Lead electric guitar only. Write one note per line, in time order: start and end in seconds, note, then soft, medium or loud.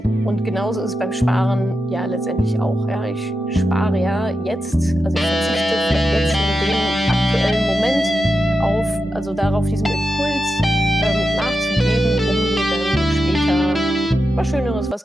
5.16 5.54 B4 medium
5.16 5.53 E5 medium
5.55 5.90 B4 medium
5.55 5.92 E5 medium
5.94 6.29 B4 medium
5.94 6.31 E5 medium
6.34 6.68 D5 medium
6.34 6.70 G5 medium
6.73 7.07 D5 medium
6.73 7.09 G5 medium
7.13 7.47 D5 medium
7.13 7.49 G5 medium
7.53 9.02 E5 medium
9.86 10.60 A5 medium
10.64 11.00 G5 medium
11.03 11.39 E5 medium
11.42 11.78 D5 medium
11.80 12.16 B4 medium
12.19 12.55 A4 medium
12.57 12.94 G4 medium
12.97 13.33 E4 medium
13.35 13.72 D4 medium
13.75 14.11 E4 medium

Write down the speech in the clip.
Und genauso ist es beim Sparen ja letztendlich auch. Ja, ich spare ja jetzt, also ich verzichte vielleicht jetzt in dem aktuellen Moment auf, also darauf, diesem Impuls ähm, nachzugeben, um mir dann später was Schöneres, was